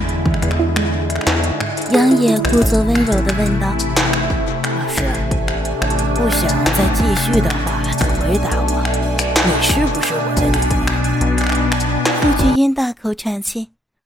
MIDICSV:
0, 0, Header, 1, 6, 480
1, 0, Start_track
1, 0, Tempo, 674157
1, 1863, Time_signature, 4, 2, 24, 8
1, 8943, End_track
2, 0, Start_track
2, 0, Title_t, "Synth texture"
2, 0, Program_c, 0, 99
2, 1863, Note_on_c, 0, 80, 89
2, 8943, Note_off_c, 0, 80, 0
2, 8943, End_track
3, 0, Start_track
3, 0, Title_t, "Synth arpeggio sound"
3, 0, Program_c, 1, 84
3, 183, Note_on_c, 1, 52, 78
3, 228, Note_off_c, 1, 52, 0
3, 423, Note_on_c, 1, 64, 98
3, 468, Note_off_c, 1, 64, 0
3, 543, Note_on_c, 1, 56, 79
3, 619, Note_off_c, 1, 56, 0
3, 1143, Note_on_c, 1, 44, 75
3, 1219, Note_off_c, 1, 44, 0
3, 1383, Note_on_c, 1, 68, 103
3, 1428, Note_off_c, 1, 68, 0
3, 1503, Note_on_c, 1, 64, 74
3, 1548, Note_off_c, 1, 64, 0
3, 1623, Note_on_c, 1, 64, 75
3, 1669, Note_off_c, 1, 64, 0
3, 8943, End_track
4, 0, Start_track
4, 0, Title_t, "Analog synth pad"
4, 0, Program_c, 2, 89
4, 0, Note_on_c, 2, 50, 80
4, 0, Note_on_c, 2, 56, 72
4, 0, Note_on_c, 2, 64, 87
4, 1834, Note_off_c, 2, 50, 0
4, 1834, Note_off_c, 2, 56, 0
4, 1834, Note_off_c, 2, 64, 0
4, 1862, Note_on_c, 2, 48, 82
4, 1862, Note_on_c, 2, 57, 75
4, 1862, Note_on_c, 2, 64, 88
4, 3763, Note_off_c, 2, 64, 0
4, 3782, Note_on_c, 2, 62, 90
4, 5674, Note_off_c, 2, 48, 0
4, 5683, Note_off_c, 2, 62, 0
4, 5702, Note_on_c, 2, 47, 83
4, 5702, Note_on_c, 2, 62, 89
4, 7594, Note_off_c, 2, 57, 0
4, 7622, Note_on_c, 2, 59, 74
4, 8943, Note_off_c, 2, 47, 0
4, 8943, Note_off_c, 2, 59, 0
4, 8943, Note_off_c, 2, 62, 0
4, 8943, End_track
5, 0, Start_track
5, 0, Title_t, "Acid bass"
5, 0, Program_c, 3, 38
5, 0, Note_on_c, 3, 40, 77
5, 253, Note_off_c, 3, 40, 0
5, 303, Note_on_c, 3, 40, 90
5, 853, Note_off_c, 3, 40, 0
5, 903, Note_on_c, 3, 40, 97
5, 1081, Note_off_c, 3, 40, 0
5, 1743, Note_on_c, 3, 35, 91
5, 1832, Note_off_c, 3, 35, 0
5, 1863, Note_on_c, 3, 33, 97
5, 2173, Note_off_c, 3, 33, 0
5, 2222, Note_on_c, 3, 33, 92
5, 3133, Note_off_c, 3, 33, 0
5, 3543, Note_on_c, 3, 33, 81
5, 4093, Note_off_c, 3, 33, 0
5, 4142, Note_on_c, 3, 33, 91
5, 4693, Note_off_c, 3, 33, 0
5, 4742, Note_on_c, 3, 33, 98
5, 4983, Note_on_c, 3, 38, 99
5, 4993, Note_off_c, 3, 33, 0
5, 5072, Note_off_c, 3, 38, 0
5, 5222, Note_on_c, 3, 33, 103
5, 5653, Note_off_c, 3, 33, 0
5, 5703, Note_on_c, 3, 35, 96
5, 6013, Note_off_c, 3, 35, 0
5, 6063, Note_on_c, 3, 35, 90
5, 6973, Note_off_c, 3, 35, 0
5, 7383, Note_on_c, 3, 35, 78
5, 7933, Note_off_c, 3, 35, 0
5, 7982, Note_on_c, 3, 35, 89
5, 8533, Note_off_c, 3, 35, 0
5, 8823, Note_on_c, 3, 30, 100
5, 8943, Note_off_c, 3, 30, 0
5, 8943, End_track
6, 0, Start_track
6, 0, Title_t, "Drums"
6, 62, Note_on_c, 9, 42, 36
6, 134, Note_off_c, 9, 42, 0
6, 182, Note_on_c, 9, 26, 25
6, 182, Note_on_c, 9, 36, 114
6, 242, Note_off_c, 9, 26, 0
6, 242, Note_on_c, 9, 26, 32
6, 254, Note_off_c, 9, 36, 0
6, 302, Note_off_c, 9, 26, 0
6, 302, Note_on_c, 9, 26, 36
6, 302, Note_on_c, 9, 42, 63
6, 362, Note_off_c, 9, 26, 0
6, 362, Note_on_c, 9, 26, 43
6, 373, Note_off_c, 9, 42, 0
6, 434, Note_off_c, 9, 26, 0
6, 543, Note_on_c, 9, 26, 81
6, 614, Note_off_c, 9, 26, 0
6, 783, Note_on_c, 9, 26, 24
6, 783, Note_on_c, 9, 42, 67
6, 823, Note_off_c, 9, 26, 0
6, 823, Note_on_c, 9, 26, 34
6, 854, Note_off_c, 9, 42, 0
6, 863, Note_off_c, 9, 26, 0
6, 863, Note_on_c, 9, 26, 44
6, 902, Note_on_c, 9, 38, 114
6, 934, Note_off_c, 9, 26, 0
6, 974, Note_off_c, 9, 38, 0
6, 1023, Note_on_c, 9, 42, 52
6, 1094, Note_off_c, 9, 42, 0
6, 1143, Note_on_c, 9, 26, 78
6, 1214, Note_off_c, 9, 26, 0
6, 1262, Note_on_c, 9, 42, 59
6, 1293, Note_off_c, 9, 42, 0
6, 1293, Note_on_c, 9, 42, 49
6, 1323, Note_off_c, 9, 42, 0
6, 1323, Note_on_c, 9, 42, 40
6, 1353, Note_off_c, 9, 42, 0
6, 1353, Note_on_c, 9, 42, 33
6, 1383, Note_off_c, 9, 42, 0
6, 1383, Note_on_c, 9, 26, 54
6, 1383, Note_on_c, 9, 42, 28
6, 1413, Note_off_c, 9, 42, 0
6, 1413, Note_on_c, 9, 42, 23
6, 1443, Note_off_c, 9, 42, 0
6, 1443, Note_on_c, 9, 42, 19
6, 1454, Note_off_c, 9, 26, 0
6, 1473, Note_off_c, 9, 42, 0
6, 1473, Note_on_c, 9, 42, 15
6, 1503, Note_off_c, 9, 42, 0
6, 1503, Note_on_c, 9, 42, 34
6, 1543, Note_off_c, 9, 42, 0
6, 1543, Note_on_c, 9, 42, 28
6, 1583, Note_off_c, 9, 42, 0
6, 1583, Note_on_c, 9, 42, 24
6, 1622, Note_off_c, 9, 42, 0
6, 1622, Note_on_c, 9, 42, 55
6, 1683, Note_off_c, 9, 42, 0
6, 1683, Note_on_c, 9, 42, 63
6, 1742, Note_off_c, 9, 42, 0
6, 1742, Note_on_c, 9, 26, 77
6, 1742, Note_on_c, 9, 42, 33
6, 1773, Note_off_c, 9, 42, 0
6, 1773, Note_on_c, 9, 42, 37
6, 1803, Note_off_c, 9, 42, 0
6, 1803, Note_on_c, 9, 42, 82
6, 1814, Note_off_c, 9, 26, 0
6, 1833, Note_off_c, 9, 42, 0
6, 1833, Note_on_c, 9, 42, 46
6, 1863, Note_off_c, 9, 42, 0
6, 1863, Note_on_c, 9, 36, 103
6, 1863, Note_on_c, 9, 42, 66
6, 1893, Note_off_c, 9, 42, 0
6, 1893, Note_on_c, 9, 42, 54
6, 1923, Note_off_c, 9, 42, 0
6, 1923, Note_on_c, 9, 42, 60
6, 1934, Note_off_c, 9, 36, 0
6, 1953, Note_off_c, 9, 42, 0
6, 1953, Note_on_c, 9, 42, 64
6, 2024, Note_off_c, 9, 42, 0
6, 2103, Note_on_c, 9, 26, 55
6, 2103, Note_on_c, 9, 42, 17
6, 2174, Note_off_c, 9, 26, 0
6, 2174, Note_off_c, 9, 42, 0
6, 2183, Note_on_c, 9, 42, 24
6, 2223, Note_off_c, 9, 42, 0
6, 2223, Note_on_c, 9, 42, 53
6, 2263, Note_off_c, 9, 42, 0
6, 2263, Note_on_c, 9, 42, 30
6, 2335, Note_off_c, 9, 42, 0
6, 2343, Note_on_c, 9, 26, 80
6, 2343, Note_on_c, 9, 42, 67
6, 2414, Note_off_c, 9, 26, 0
6, 2414, Note_off_c, 9, 42, 0
6, 2463, Note_on_c, 9, 42, 38
6, 2534, Note_off_c, 9, 42, 0
6, 2704, Note_on_c, 9, 42, 54
6, 2704, Note_on_c, 9, 82, 76
6, 2775, Note_off_c, 9, 42, 0
6, 2775, Note_off_c, 9, 82, 0
6, 2823, Note_on_c, 9, 38, 116
6, 2823, Note_on_c, 9, 42, 71
6, 2894, Note_off_c, 9, 38, 0
6, 2894, Note_off_c, 9, 42, 0
6, 2943, Note_on_c, 9, 26, 78
6, 3014, Note_off_c, 9, 26, 0
6, 3063, Note_on_c, 9, 36, 104
6, 3134, Note_off_c, 9, 36, 0
6, 3303, Note_on_c, 9, 26, 55
6, 3303, Note_on_c, 9, 42, 67
6, 3374, Note_off_c, 9, 26, 0
6, 3374, Note_off_c, 9, 42, 0
6, 3543, Note_on_c, 9, 26, 81
6, 3543, Note_on_c, 9, 36, 104
6, 3543, Note_on_c, 9, 42, 54
6, 3543, Note_on_c, 9, 82, 63
6, 3614, Note_off_c, 9, 36, 0
6, 3615, Note_off_c, 9, 26, 0
6, 3615, Note_off_c, 9, 42, 0
6, 3615, Note_off_c, 9, 82, 0
6, 3663, Note_on_c, 9, 42, 51
6, 3734, Note_off_c, 9, 42, 0
6, 3783, Note_on_c, 9, 36, 108
6, 3783, Note_on_c, 9, 42, 66
6, 3854, Note_off_c, 9, 36, 0
6, 3855, Note_off_c, 9, 42, 0
6, 3903, Note_on_c, 9, 26, 55
6, 3974, Note_off_c, 9, 26, 0
6, 4023, Note_on_c, 9, 42, 40
6, 4095, Note_off_c, 9, 42, 0
6, 4143, Note_on_c, 9, 26, 75
6, 4203, Note_on_c, 9, 42, 54
6, 4214, Note_off_c, 9, 26, 0
6, 4263, Note_off_c, 9, 42, 0
6, 4263, Note_on_c, 9, 42, 67
6, 4334, Note_off_c, 9, 42, 0
6, 4383, Note_on_c, 9, 42, 39
6, 4454, Note_off_c, 9, 42, 0
6, 4503, Note_on_c, 9, 26, 52
6, 4574, Note_off_c, 9, 26, 0
6, 4623, Note_on_c, 9, 42, 56
6, 4623, Note_on_c, 9, 82, 77
6, 4694, Note_off_c, 9, 42, 0
6, 4694, Note_off_c, 9, 82, 0
6, 4743, Note_on_c, 9, 26, 78
6, 4743, Note_on_c, 9, 38, 123
6, 4743, Note_on_c, 9, 42, 68
6, 4814, Note_off_c, 9, 26, 0
6, 4814, Note_off_c, 9, 38, 0
6, 4814, Note_off_c, 9, 42, 0
6, 4863, Note_on_c, 9, 36, 120
6, 4934, Note_off_c, 9, 36, 0
6, 4983, Note_on_c, 9, 36, 113
6, 5054, Note_off_c, 9, 36, 0
6, 5103, Note_on_c, 9, 26, 49
6, 5103, Note_on_c, 9, 42, 52
6, 5174, Note_off_c, 9, 26, 0
6, 5174, Note_off_c, 9, 42, 0
6, 5222, Note_on_c, 9, 42, 68
6, 5293, Note_off_c, 9, 42, 0
6, 5342, Note_on_c, 9, 26, 80
6, 5413, Note_off_c, 9, 26, 0
6, 5462, Note_on_c, 9, 42, 56
6, 5534, Note_off_c, 9, 42, 0
6, 5583, Note_on_c, 9, 42, 49
6, 5643, Note_off_c, 9, 42, 0
6, 5643, Note_on_c, 9, 42, 62
6, 5683, Note_off_c, 9, 42, 0
6, 5683, Note_on_c, 9, 42, 50
6, 5703, Note_off_c, 9, 42, 0
6, 5703, Note_on_c, 9, 26, 50
6, 5703, Note_on_c, 9, 36, 107
6, 5703, Note_on_c, 9, 42, 65
6, 5723, Note_off_c, 9, 42, 0
6, 5723, Note_on_c, 9, 42, 43
6, 5763, Note_off_c, 9, 42, 0
6, 5763, Note_on_c, 9, 42, 34
6, 5774, Note_off_c, 9, 26, 0
6, 5774, Note_off_c, 9, 36, 0
6, 5803, Note_off_c, 9, 42, 0
6, 5803, Note_on_c, 9, 42, 28
6, 5843, Note_off_c, 9, 42, 0
6, 5843, Note_on_c, 9, 42, 24
6, 5914, Note_off_c, 9, 42, 0
6, 5943, Note_on_c, 9, 42, 38
6, 6014, Note_off_c, 9, 42, 0
6, 6063, Note_on_c, 9, 42, 53
6, 6134, Note_off_c, 9, 42, 0
6, 6183, Note_on_c, 9, 42, 69
6, 6254, Note_off_c, 9, 42, 0
6, 6303, Note_on_c, 9, 26, 52
6, 6363, Note_on_c, 9, 42, 38
6, 6374, Note_off_c, 9, 26, 0
6, 6434, Note_off_c, 9, 42, 0
6, 6543, Note_on_c, 9, 26, 79
6, 6543, Note_on_c, 9, 42, 56
6, 6543, Note_on_c, 9, 82, 77
6, 6614, Note_off_c, 9, 26, 0
6, 6614, Note_off_c, 9, 42, 0
6, 6614, Note_off_c, 9, 82, 0
6, 6663, Note_on_c, 9, 38, 126
6, 6663, Note_on_c, 9, 42, 66
6, 6734, Note_off_c, 9, 38, 0
6, 6734, Note_off_c, 9, 42, 0
6, 6903, Note_on_c, 9, 26, 50
6, 6903, Note_on_c, 9, 36, 112
6, 6974, Note_off_c, 9, 26, 0
6, 6974, Note_off_c, 9, 36, 0
6, 7083, Note_on_c, 9, 42, 53
6, 7143, Note_off_c, 9, 42, 0
6, 7143, Note_on_c, 9, 26, 75
6, 7143, Note_on_c, 9, 42, 67
6, 7214, Note_off_c, 9, 26, 0
6, 7214, Note_off_c, 9, 42, 0
6, 7383, Note_on_c, 9, 36, 109
6, 7383, Note_on_c, 9, 42, 55
6, 7383, Note_on_c, 9, 82, 56
6, 7454, Note_off_c, 9, 36, 0
6, 7454, Note_off_c, 9, 42, 0
6, 7454, Note_off_c, 9, 82, 0
6, 7503, Note_on_c, 9, 26, 50
6, 7503, Note_on_c, 9, 42, 48
6, 7563, Note_off_c, 9, 42, 0
6, 7563, Note_on_c, 9, 42, 64
6, 7574, Note_off_c, 9, 26, 0
6, 7622, Note_off_c, 9, 42, 0
6, 7622, Note_on_c, 9, 42, 64
6, 7623, Note_on_c, 9, 36, 105
6, 7694, Note_off_c, 9, 36, 0
6, 7694, Note_off_c, 9, 42, 0
6, 7743, Note_on_c, 9, 26, 74
6, 7814, Note_off_c, 9, 26, 0
6, 7862, Note_on_c, 9, 42, 36
6, 7934, Note_off_c, 9, 42, 0
6, 7982, Note_on_c, 9, 42, 52
6, 8054, Note_off_c, 9, 42, 0
6, 8103, Note_on_c, 9, 26, 22
6, 8103, Note_on_c, 9, 42, 65
6, 8123, Note_off_c, 9, 26, 0
6, 8123, Note_on_c, 9, 26, 27
6, 8143, Note_off_c, 9, 26, 0
6, 8143, Note_on_c, 9, 26, 31
6, 8163, Note_off_c, 9, 26, 0
6, 8163, Note_on_c, 9, 26, 35
6, 8174, Note_off_c, 9, 42, 0
6, 8183, Note_off_c, 9, 26, 0
6, 8183, Note_on_c, 9, 26, 39
6, 8204, Note_off_c, 9, 26, 0
6, 8204, Note_on_c, 9, 26, 43
6, 8223, Note_on_c, 9, 42, 36
6, 8275, Note_off_c, 9, 26, 0
6, 8294, Note_off_c, 9, 42, 0
6, 8343, Note_on_c, 9, 26, 76
6, 8403, Note_on_c, 9, 42, 50
6, 8403, Note_on_c, 9, 82, 75
6, 8414, Note_off_c, 9, 26, 0
6, 8474, Note_off_c, 9, 42, 0
6, 8474, Note_off_c, 9, 82, 0
6, 8583, Note_on_c, 9, 38, 125
6, 8583, Note_on_c, 9, 42, 66
6, 8654, Note_off_c, 9, 38, 0
6, 8654, Note_off_c, 9, 42, 0
6, 8702, Note_on_c, 9, 26, 48
6, 8703, Note_on_c, 9, 36, 122
6, 8774, Note_off_c, 9, 26, 0
6, 8774, Note_off_c, 9, 36, 0
6, 8823, Note_on_c, 9, 36, 108
6, 8823, Note_on_c, 9, 42, 36
6, 8894, Note_off_c, 9, 36, 0
6, 8894, Note_off_c, 9, 42, 0
6, 8943, End_track
0, 0, End_of_file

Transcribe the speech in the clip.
杨野故作温柔的问道：“老师。”不想再继续的话，就回答我，你是不是我的女人？傅菊英大口喘气，